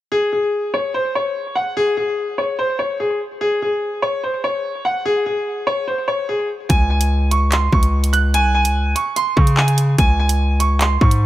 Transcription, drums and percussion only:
0, 0, Header, 1, 2, 480
1, 0, Start_track
1, 0, Tempo, 410959
1, 142, Time_signature, 4, 2, 24, 8
1, 13149, End_track
2, 0, Start_track
2, 0, Title_t, "Drums"
2, 7823, Note_on_c, 9, 36, 123
2, 7823, Note_on_c, 9, 42, 87
2, 7940, Note_off_c, 9, 36, 0
2, 7940, Note_off_c, 9, 42, 0
2, 8184, Note_on_c, 9, 42, 85
2, 8301, Note_off_c, 9, 42, 0
2, 8543, Note_on_c, 9, 42, 78
2, 8660, Note_off_c, 9, 42, 0
2, 8783, Note_on_c, 9, 39, 120
2, 8784, Note_on_c, 9, 42, 77
2, 8900, Note_off_c, 9, 39, 0
2, 8900, Note_off_c, 9, 42, 0
2, 9023, Note_on_c, 9, 36, 95
2, 9140, Note_off_c, 9, 36, 0
2, 9142, Note_on_c, 9, 42, 70
2, 9259, Note_off_c, 9, 42, 0
2, 9387, Note_on_c, 9, 42, 83
2, 9502, Note_off_c, 9, 42, 0
2, 9502, Note_on_c, 9, 42, 85
2, 9619, Note_off_c, 9, 42, 0
2, 9743, Note_on_c, 9, 42, 82
2, 9860, Note_off_c, 9, 42, 0
2, 10103, Note_on_c, 9, 42, 88
2, 10220, Note_off_c, 9, 42, 0
2, 10463, Note_on_c, 9, 42, 80
2, 10580, Note_off_c, 9, 42, 0
2, 10704, Note_on_c, 9, 42, 79
2, 10820, Note_off_c, 9, 42, 0
2, 10942, Note_on_c, 9, 36, 91
2, 11059, Note_off_c, 9, 36, 0
2, 11062, Note_on_c, 9, 42, 70
2, 11178, Note_off_c, 9, 42, 0
2, 11181, Note_on_c, 9, 39, 114
2, 11298, Note_off_c, 9, 39, 0
2, 11306, Note_on_c, 9, 42, 76
2, 11421, Note_off_c, 9, 42, 0
2, 11421, Note_on_c, 9, 42, 85
2, 11538, Note_off_c, 9, 42, 0
2, 11662, Note_on_c, 9, 36, 120
2, 11662, Note_on_c, 9, 42, 86
2, 11779, Note_off_c, 9, 36, 0
2, 11779, Note_off_c, 9, 42, 0
2, 12022, Note_on_c, 9, 42, 88
2, 12139, Note_off_c, 9, 42, 0
2, 12382, Note_on_c, 9, 42, 81
2, 12499, Note_off_c, 9, 42, 0
2, 12622, Note_on_c, 9, 39, 127
2, 12623, Note_on_c, 9, 42, 82
2, 12739, Note_off_c, 9, 39, 0
2, 12740, Note_off_c, 9, 42, 0
2, 12862, Note_on_c, 9, 36, 95
2, 12979, Note_off_c, 9, 36, 0
2, 12980, Note_on_c, 9, 42, 68
2, 13097, Note_off_c, 9, 42, 0
2, 13149, End_track
0, 0, End_of_file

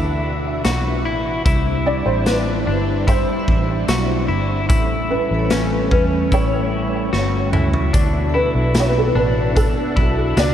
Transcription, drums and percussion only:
0, 0, Header, 1, 2, 480
1, 0, Start_track
1, 0, Key_signature, 2, "major"
1, 0, Tempo, 810811
1, 863, Time_signature, 4, 2, 24, 8
1, 6236, End_track
2, 0, Start_track
2, 0, Title_t, "Drums"
2, 382, Note_on_c, 9, 42, 73
2, 382, Note_on_c, 9, 54, 60
2, 385, Note_on_c, 9, 38, 102
2, 441, Note_off_c, 9, 42, 0
2, 441, Note_off_c, 9, 54, 0
2, 444, Note_off_c, 9, 38, 0
2, 863, Note_on_c, 9, 36, 114
2, 863, Note_on_c, 9, 42, 76
2, 922, Note_off_c, 9, 36, 0
2, 922, Note_off_c, 9, 42, 0
2, 1339, Note_on_c, 9, 42, 74
2, 1341, Note_on_c, 9, 38, 106
2, 1341, Note_on_c, 9, 54, 64
2, 1398, Note_off_c, 9, 42, 0
2, 1400, Note_off_c, 9, 38, 0
2, 1401, Note_off_c, 9, 54, 0
2, 1821, Note_on_c, 9, 42, 77
2, 1822, Note_on_c, 9, 36, 96
2, 1881, Note_off_c, 9, 36, 0
2, 1881, Note_off_c, 9, 42, 0
2, 2060, Note_on_c, 9, 36, 85
2, 2119, Note_off_c, 9, 36, 0
2, 2299, Note_on_c, 9, 42, 69
2, 2299, Note_on_c, 9, 54, 64
2, 2302, Note_on_c, 9, 38, 108
2, 2358, Note_off_c, 9, 42, 0
2, 2358, Note_off_c, 9, 54, 0
2, 2361, Note_off_c, 9, 38, 0
2, 2780, Note_on_c, 9, 42, 69
2, 2781, Note_on_c, 9, 36, 119
2, 2839, Note_off_c, 9, 42, 0
2, 2840, Note_off_c, 9, 36, 0
2, 3257, Note_on_c, 9, 42, 74
2, 3260, Note_on_c, 9, 38, 116
2, 3260, Note_on_c, 9, 54, 61
2, 3317, Note_off_c, 9, 42, 0
2, 3319, Note_off_c, 9, 38, 0
2, 3319, Note_off_c, 9, 54, 0
2, 3501, Note_on_c, 9, 36, 88
2, 3560, Note_off_c, 9, 36, 0
2, 3740, Note_on_c, 9, 42, 70
2, 3741, Note_on_c, 9, 36, 95
2, 3799, Note_off_c, 9, 42, 0
2, 3800, Note_off_c, 9, 36, 0
2, 4220, Note_on_c, 9, 38, 56
2, 4279, Note_off_c, 9, 38, 0
2, 4458, Note_on_c, 9, 45, 93
2, 4518, Note_off_c, 9, 45, 0
2, 4579, Note_on_c, 9, 43, 89
2, 4638, Note_off_c, 9, 43, 0
2, 4699, Note_on_c, 9, 42, 69
2, 4701, Note_on_c, 9, 36, 117
2, 4758, Note_off_c, 9, 42, 0
2, 4760, Note_off_c, 9, 36, 0
2, 5177, Note_on_c, 9, 42, 74
2, 5179, Note_on_c, 9, 38, 116
2, 5180, Note_on_c, 9, 54, 64
2, 5236, Note_off_c, 9, 42, 0
2, 5239, Note_off_c, 9, 38, 0
2, 5239, Note_off_c, 9, 54, 0
2, 5662, Note_on_c, 9, 42, 78
2, 5663, Note_on_c, 9, 36, 94
2, 5721, Note_off_c, 9, 42, 0
2, 5722, Note_off_c, 9, 36, 0
2, 5901, Note_on_c, 9, 36, 91
2, 5960, Note_off_c, 9, 36, 0
2, 6139, Note_on_c, 9, 42, 80
2, 6139, Note_on_c, 9, 54, 67
2, 6142, Note_on_c, 9, 38, 115
2, 6198, Note_off_c, 9, 42, 0
2, 6198, Note_off_c, 9, 54, 0
2, 6201, Note_off_c, 9, 38, 0
2, 6236, End_track
0, 0, End_of_file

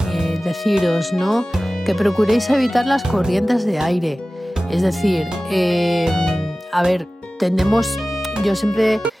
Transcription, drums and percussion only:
0, 0, Header, 1, 2, 480
1, 0, Start_track
1, 0, Tempo, 758534
1, 6, Time_signature, 4, 2, 24, 8
1, 5758, End_track
2, 0, Start_track
2, 0, Title_t, "Cajon"
2, 1, Note_on_c, 9, 36, 83
2, 64, Note_off_c, 9, 36, 0
2, 122, Note_on_c, 9, 36, 64
2, 185, Note_off_c, 9, 36, 0
2, 249, Note_on_c, 9, 38, 25
2, 313, Note_off_c, 9, 38, 0
2, 488, Note_on_c, 9, 38, 77
2, 551, Note_off_c, 9, 38, 0
2, 972, Note_on_c, 9, 36, 76
2, 972, Note_on_c, 9, 38, 24
2, 1036, Note_off_c, 9, 36, 0
2, 1036, Note_off_c, 9, 38, 0
2, 1452, Note_on_c, 9, 38, 77
2, 1515, Note_off_c, 9, 38, 0
2, 1928, Note_on_c, 9, 36, 91
2, 1991, Note_off_c, 9, 36, 0
2, 2052, Note_on_c, 9, 36, 74
2, 2115, Note_off_c, 9, 36, 0
2, 2171, Note_on_c, 9, 38, 28
2, 2235, Note_off_c, 9, 38, 0
2, 2409, Note_on_c, 9, 38, 79
2, 2472, Note_off_c, 9, 38, 0
2, 2886, Note_on_c, 9, 36, 77
2, 2886, Note_on_c, 9, 38, 24
2, 2950, Note_off_c, 9, 36, 0
2, 2950, Note_off_c, 9, 38, 0
2, 3364, Note_on_c, 9, 38, 76
2, 3427, Note_off_c, 9, 38, 0
2, 3840, Note_on_c, 9, 36, 80
2, 3840, Note_on_c, 9, 38, 24
2, 3903, Note_off_c, 9, 36, 0
2, 3903, Note_off_c, 9, 38, 0
2, 3966, Note_on_c, 9, 36, 63
2, 4029, Note_off_c, 9, 36, 0
2, 4088, Note_on_c, 9, 38, 27
2, 4151, Note_off_c, 9, 38, 0
2, 4331, Note_on_c, 9, 38, 76
2, 4394, Note_off_c, 9, 38, 0
2, 4569, Note_on_c, 9, 38, 25
2, 4632, Note_off_c, 9, 38, 0
2, 4803, Note_on_c, 9, 36, 81
2, 4803, Note_on_c, 9, 38, 23
2, 4867, Note_off_c, 9, 36, 0
2, 4867, Note_off_c, 9, 38, 0
2, 4928, Note_on_c, 9, 38, 25
2, 4991, Note_off_c, 9, 38, 0
2, 5291, Note_on_c, 9, 38, 76
2, 5355, Note_off_c, 9, 38, 0
2, 5653, Note_on_c, 9, 38, 24
2, 5716, Note_off_c, 9, 38, 0
2, 5758, End_track
0, 0, End_of_file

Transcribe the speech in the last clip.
eh, deciros, ¿no? Que procuréis evitar las corrientes de aire. Es decir, a ver, tendemos, yo siempre